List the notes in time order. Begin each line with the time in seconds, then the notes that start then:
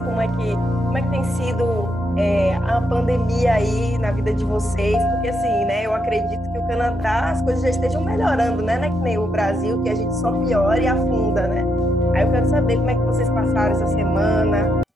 Already playing: A#1 F2 A#3 D#4 F4 C5 F5
2.12 F3
3.99 A3
4.89 A#1 F2 C#3
4.94 F5
13.86 C#3